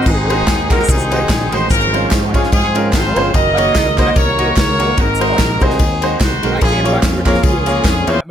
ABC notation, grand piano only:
X:1
M:4/4
L:1/8
Q:"Swing" 1/4=146
K:Abmix
V:1 name="Grand piano"
z [A,EGc] z [A,EGB] z [A,EGc] z [A,EGc] | z [A,DFc] z [A,DFd] z [A,DFB] z [A,DFc] | z [B,EGd] z [B,EGc] z [B,EGe] z [B,EGd] | z [A,EGc] z [A,EGc] z [A,EGc] z [A,EGB] |
z [B,FAd] z [B,FAd] z [B,FAd] z [B,FAd] |]
V:2 name="Grand piano" clef=bass
A,,3 z4 z | A,,3 z4 z | z8 | A,,3 z4 z |
B,,3 z4 z |]